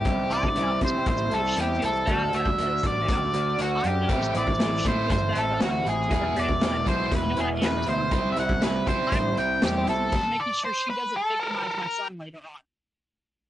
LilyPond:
<<
  \new Staff \with { instrumentName = "Lead electric guitar" } { \time 4/4 \key c \lydian \tempo 4 = 119 g'8 d''4 c''8 c''8 a'8 g'8 a'8~ | a'8 e''4 d''4. fis'8 g'8~ | g'8 d''4 c''8 c''8 a'8 fis'8 gis'8~ | gis'8 d''4 c''8 b'8 gis'8 b'8 c''8~ |
c''16. e''32 fis''8 b'8 c''4 g''8 g'8 a'8~ | a'8 d''8 c''8 b'8 a'8 bes'4. | }
  \new Staff \with { instrumentName = "Clean electric guitar" } { \time 4/4 \key c \lydian <c e g c' e'>8 <g c' e'>8 <c e g c' e'>8 <g c' e'>8 <e g c' e'>8 <c e g c' e'>8 <e g c' e'>8 <g c' e'>8 | <d a d' fis'>8 <a d' fis'>8 <d a d' fis'>8 fis'8 <d a d' fis'>8 <d a d' fis'>8 <d a d' fis'>8 <a d' fis'>8 | <a, e a c' e'>8 <a c' e'>8 <a, e a c' e'>8 <a c' e'>8 <e a c' e'>8 <a, e a c' e'>8 <e a c' e'>8 <a c' e'>8 | <e gis b e'>8 <gis b e'>8 <e gis b e'>8 <gis b e'>8 <e gis b e'>8 <e gis b e'>8 <e gis b e'>8 <gis b e'>8 |
<c g c' e'>8 <g c' e'>8 <c g c' e'>8 <g c' e'>8 <c g c' e'>8 <c g c' e'>8 <c g c' e'>8 <g c' e'>8 | r1 | }
  \new Staff \with { instrumentName = "Distorted electric guitar" } { \clef bass \time 4/4 \key c \lydian r1 | r1 | <a, e a>8 <a, e>8 <a, e>8 <a, e a>8 <a, e>8 <a, e>8 <a, e>8 <a, e>8 | <e, b, e>8 <e, b,>8 <e, b,>8 <e, b, e>8 <e, b,>8 <e, b,>8 <e, b,>8 <e, b,>8 |
<c g c'>8 <c g>8 <c g>8 <c g c'>8 <c g>8 <c g>8 <c g>8 <c g>8 | r1 | }
  \new Staff \with { instrumentName = "Picked electric bass" } { \clef bass \time 4/4 \key c \lydian c,8 c,8 c,8 c8 a,,8 c,8 e,8 c,8 | d,8 d,8 d,8 a,,8 d,8 d,8 d,8 fis,8 | a,,8 a,,8 a,,8 a,8 g,,8 a,,8 d,8 a,,8 | e,,8 e,,8 e,,8 b,,8 e,,8 e,,8 e,,8 d,8 |
c,8 c,8 c,8 c8 a,,8 c,8 e,8 c,8 | r1 | }
  \new DrumStaff \with { instrumentName = "Drums" } \drummode { \time 4/4 <hh bd>8 hh16 bd16 hh8 <hh bd>8 <hh bd>8 hh8 hh8 hh8 | <hh bd>8 hh16 bd16 hh8 <hh bd>8 <hh bd>8 hh8 hh8 hh8 | <hh bd>8 hh16 bd16 <hh sn>8 <hh bd>8 <hh bd>8 hh8 <hh sn>8 hh8 | <hh bd>8 hh16 bd16 <hh sn>8 <hh bd>8 <hh bd>8 hh8 <hh sn>8 hh8 |
<hh bd>8 hh16 bd16 <hh sn>8 <hh bd>8 <hh bd>8 hh8 <hh sn>8 hh8 | <cymc bd>4 r4 r4 r4 | }
>>